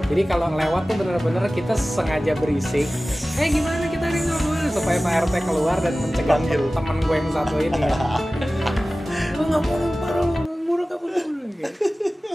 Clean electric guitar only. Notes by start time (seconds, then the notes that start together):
0.04 C#4
0.32 G#4
0.62 F#4
0.91 F#4
1.20 D#4
1.79 C#4
2.08 G#4
2.37 F#4
2.65 F#4
2.94 D#4
3.67 D4
4.10 D4
4.40 E4
4.83 D4
5.13 E4
5.41 D4
5.85 D4
6.14 E4
6.59 D4
6.87 E4
7.16 D4
7.60 D4
7.89 E4
8.34 D4
8.62 E4
8.91 D4
9.34 D4
9.64 E4
10.08 D4
10.36 E4